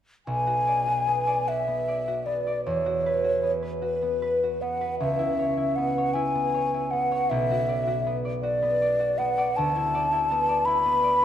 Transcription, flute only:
0.26 1.50 G#5 medium
1.48 2.28 E5 medium
2.26 2.65 D5 soft
2.65 3.52 C#5 medium
3.82 4.63 B4 soft
4.62 4.99 F#5 medium
5.00 5.77 E5 medium
5.76 6.15 F#5 medium
6.14 6.92 G#5 medium
6.91 7.31 F#5 medium
7.30 8.17 E5 medium
8.42 9.20 D5 medium
9.18 9.58 F#5 medium
9.56 10.67 A5 medium
10.65 11.24 B5 medium

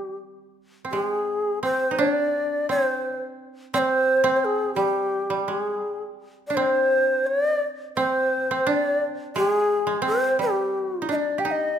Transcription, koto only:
0.00 0.99 G3 soft
0.00 0.84 C4 medium
0.00 0.16 D4 medium
0.85 1.62 C4 soft
0.93 2.04 G#3 medium
1.63 2.69 C4 medium
1.91 2.04 D#4 soft
1.99 4.41 D4 medium
2.69 3.74 C4 medium
3.74 4.23 C4 medium
4.24 6.56 C4 medium
4.76 5.30 G3 medium
5.30 5.54 G3 medium
5.48 5.77 G#3 soft
5.77 6.56 G3 soft
6.50 8.66 D4 soft
6.57 7.96 C4 medium
7.97 8.51 C4 medium
8.51 10.01 C4 medium
8.67 11.08 D4 medium
9.36 9.86 G#3 medium
9.87 10.45 G#3 medium
10.02 11.79 C4 medium
10.39 11.79 G3 medium
11.02 11.15 D#4 soft
11.09 11.51 D4 medium
11.38 11.79 G4 soft
11.45 11.79 D#4 medium

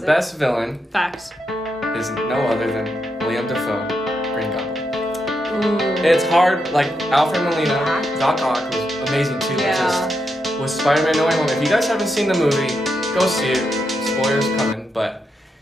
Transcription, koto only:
1.48 2.16 A3 medium
1.82 3.55 D4 medium
2.17 3.20 A3 medium
2.34 4.06 C4 medium
3.20 3.89 A3 medium
3.55 5.27 D4 medium
3.90 4.93 A3 medium
4.06 5.79 C4 medium
4.93 5.62 A3 medium
5.27 7.34 D4 medium
5.62 6.99 A3 medium
5.79 7.86 C4 medium
6.14 8.04 A4 medium
7.00 7.69 A3 medium
7.35 9.06 D4 medium
7.69 8.72 A3 medium
7.86 9.58 C4 medium
8.72 9.41 A3 medium
9.07 10.79 D4 medium
9.41 10.44 A3 medium
9.58 11.31 C4 medium
10.44 11.13 A3 medium
10.79 12.85 D4 medium
11.14 12.51 A3 medium
11.31 13.37 C4 medium
11.65 13.92 E4 medium
12.52 13.20 A3 medium
12.86 14.58 D4 medium
13.20 14.24 A3 medium
13.37 14.73 C4 medium
14.24 14.73 A3 medium
14.58 14.73 D4 medium

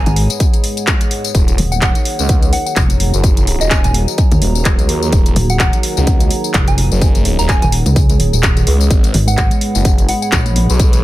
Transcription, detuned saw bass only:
1.35 1.57 D#1 loud
2.19 2.51 C#2 loud
3.14 3.59 F#1 loud
3.61 3.82 D#1 loud
4.42 4.77 D#1 medium
4.79 4.87 C#2 loud
4.89 5.11 D#2 loud
5.13 5.35 D#1 loud
5.97 6.29 C#2 loud
6.91 7.37 F#1 loud
7.39 7.60 D#1 loud
8.67 8.89 C#2 loud
8.91 9.13 G#1 loud
9.75 10.07 F#1 loud
10.70 11.03 B1 loud

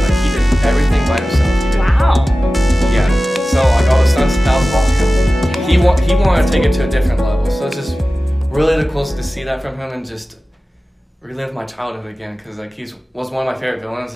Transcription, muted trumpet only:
0.00 0.11 A4 loud
0.09 0.38 G#4 loud
0.37 0.90 F#4 loud
0.91 1.20 G#4 medium
1.18 2.00 A4 loud
2.54 3.10 A4 loud
3.08 3.64 C#5 loud
3.62 3.84 B4 loud
3.86 4.17 B4 loud
3.86 3.91 C#5 medium
4.17 6.04 A4 loud

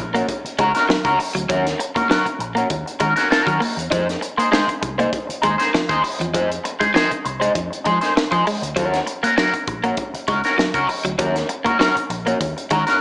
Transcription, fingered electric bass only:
0.00 0.21 A#1 medium
0.44 muted fingered electric bass stroke soft
0.59 0.71 C#2 medium
0.89 muted fingered electric bass stroke soft
1.05 1.16 C#2 medium
1.35 1.46 D2 medium
1.50 1.73 D#2 loud
1.96 muted fingered electric bass stroke soft
2.25 muted fingered electric bass stroke soft
2.39 2.62 A#1 medium
2.70 2.83 D#2 loud
3.01 3.13 D#3 medium
3.47 3.58 D#3 loud
3.77 3.88 E2 medium
3.92 4.15 F2 loud
4.38 muted fingered electric bass stroke soft
4.68 muted fingered electric bass stroke soft
4.83 5.06 C2 medium
5.29 muted fingered electric bass stroke soft
5.43 5.55 D#2 medium
5.74 muted fingered electric bass stroke soft
5.90 6.00 D#2 medium
6.20 6.35 E2 loud
6.35 6.57 F2 medium
6.81 muted fingered electric bass stroke soft
7.11 muted fingered electric bass stroke soft
7.25 7.48 C2 medium
7.56 7.68 F2 loud
7.86 7.98 F3 loud
8.31 8.43 F3 medium
8.62 8.73 D2 medium
8.77 9.00 D#2 loud
9.23 muted fingered electric bass stroke soft
9.53 muted fingered electric bass stroke soft
9.68 9.91 A#1 medium
10.14 muted fingered electric bass stroke soft
10.28 10.41 C#2 medium
10.58 muted fingered electric bass stroke soft
10.74 10.85 C#2 medium
11.04 11.15 D2 medium
11.20 11.42 D#2 loud
11.66 muted fingered electric bass stroke soft
11.96 muted fingered electric bass stroke soft
12.10 12.33 A#1 loud
12.41 12.53 D#2 loud
12.71 12.83 D#3 medium

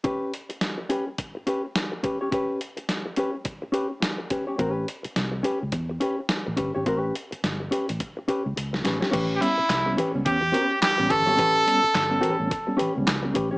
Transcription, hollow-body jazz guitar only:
0.04 0.31 C#4 medium
0.04 0.31 G4 medium
0.04 0.32 B4 medium
0.49 muted hollow-body jazz guitar stroke soft
0.78 muted hollow-body jazz guitar stroke soft
0.89 1.08 C#4 medium
0.89 1.07 G4 medium
0.89 1.06 B4 medium
1.07 muted hollow-body jazz guitar stroke soft
1.18 muted hollow-body jazz guitar stroke soft
1.35 muted hollow-body jazz guitar stroke soft
1.47 1.65 C#4 medium
1.47 1.65 G4 medium
1.47 1.63 B4 medium
1.65 muted hollow-body jazz guitar stroke soft
1.76 muted hollow-body jazz guitar stroke soft
1.92 muted hollow-body jazz guitar stroke soft
2.03 2.18 C#4 medium
2.03 2.18 G4 medium
2.03 2.19 B4 medium
2.21 2.30 C#4 soft
2.21 2.31 G4 soft
2.21 2.31 C#5 medium
2.31 2.58 C#4 medium
2.31 2.59 G4 medium
2.31 2.60 B4 medium
2.77 muted hollow-body jazz guitar stroke soft
3.06 muted hollow-body jazz guitar stroke soft
3.17 3.35 C#4 medium
3.17 3.33 G4 medium
3.17 3.32 B4 medium
3.33 muted hollow-body jazz guitar stroke soft
3.44 muted hollow-body jazz guitar stroke soft
3.62 muted hollow-body jazz guitar stroke soft
3.72 3.91 C#4 medium
3.72 3.90 G4 medium
3.72 3.88 B4 medium
3.90 muted hollow-body jazz guitar stroke soft
4.00 muted hollow-body jazz guitar stroke soft
4.18 muted hollow-body jazz guitar stroke soft
4.30 4.45 C#4 soft
4.30 4.46 G4 medium
4.30 4.46 B4 medium
4.47 4.57 C#4 soft
4.47 4.58 G4 soft
4.47 4.57 C#5 medium
4.58 4.69 C4 medium
4.58 4.70 F#4 medium
4.58 4.71 A#4 medium
4.69 4.85 C#4 medium
4.69 4.86 G4 medium
4.69 4.87 B4 medium
5.03 muted hollow-body jazz guitar stroke soft
5.32 muted hollow-body jazz guitar stroke soft
5.43 5.62 C#4 medium
5.43 5.61 G4 medium
5.43 5.60 B4 medium
5.61 muted hollow-body jazz guitar stroke soft
5.72 muted hollow-body jazz guitar stroke soft
5.89 muted hollow-body jazz guitar stroke medium
6.00 6.19 C#4 medium
6.00 6.19 G4 medium
6.00 6.17 B4 medium
6.18 muted hollow-body jazz guitar stroke soft
6.30 muted hollow-body jazz guitar stroke soft
6.47 muted hollow-body jazz guitar stroke soft
6.57 6.72 C#4 medium
6.57 6.72 G4 medium
6.57 6.73 B4 medium
6.75 6.85 C#4 soft
6.75 6.85 G4 medium
6.75 6.84 C#5 medium
6.86 6.97 C4 medium
6.86 6.98 F#4 loud
6.86 6.99 A#4 medium
6.97 7.13 C#4 medium
6.97 7.13 G4 loud
6.97 7.14 B4 medium
7.31 muted hollow-body jazz guitar stroke soft
7.60 muted hollow-body jazz guitar stroke soft
7.71 7.89 C#4 medium
7.71 7.89 G4 medium
7.71 7.88 B4 medium
7.89 muted hollow-body jazz guitar stroke soft
8.00 muted hollow-body jazz guitar stroke soft
8.17 muted hollow-body jazz guitar stroke soft
8.28 8.46 C#4 medium
8.28 8.45 G4 medium
8.28 8.44 B4 medium
8.45 muted hollow-body jazz guitar stroke soft
8.56 muted hollow-body jazz guitar stroke soft
8.73 muted hollow-body jazz guitar stroke soft
8.84 8.99 C#4 soft
8.84 8.99 G4 soft
8.84 9.00 B4 medium
9.01 9.10 C#4 soft
9.01 9.11 G4 medium
9.01 9.11 C#5 medium
9.11 9.39 C#4 medium
9.11 9.39 G4 medium
9.11 9.39 B4 medium
9.58 muted hollow-body jazz guitar stroke soft
9.86 muted hollow-body jazz guitar stroke soft
9.97 10.15 C#4 medium
9.97 10.14 G4 medium
9.97 10.13 B4 medium
10.14 muted hollow-body jazz guitar stroke soft
10.25 muted hollow-body jazz guitar stroke soft
10.41 muted hollow-body jazz guitar stroke medium
10.52 10.75 C#4 medium
10.52 10.70 G4 medium
10.52 10.69 B4 medium
10.70 muted hollow-body jazz guitar stroke soft
10.81 muted hollow-body jazz guitar stroke soft
10.98 muted hollow-body jazz guitar stroke medium
11.09 11.24 C#4 medium
11.09 11.25 G4 medium
11.09 11.25 B4 medium
11.26 11.36 C#4 medium
11.26 11.37 G4 medium
11.26 11.36 C#5 medium
11.37 11.64 C#4 medium
11.37 11.65 G4 medium
11.37 11.65 B4 medium
11.83 muted hollow-body jazz guitar stroke soft
12.10 muted hollow-body jazz guitar stroke soft
12.21 12.44 C#4 medium
12.21 12.39 G4 medium
12.21 12.38 B4 medium
12.39 muted hollow-body jazz guitar stroke soft
12.49 muted hollow-body jazz guitar stroke soft
12.67 muted hollow-body jazz guitar stroke soft
12.77 12.96 C#4 medium
12.77 12.95 G4 medium
12.77 12.94 B4 medium
12.95 muted hollow-body jazz guitar stroke soft
13.06 muted hollow-body jazz guitar stroke soft
13.23 muted hollow-body jazz guitar stroke medium
13.34 13.49 C#4 medium
13.34 13.50 G4 medium
13.34 13.50 B4 medium
13.51 13.58 C#4 soft
13.51 13.58 G4 medium
13.51 13.58 C#5 medium

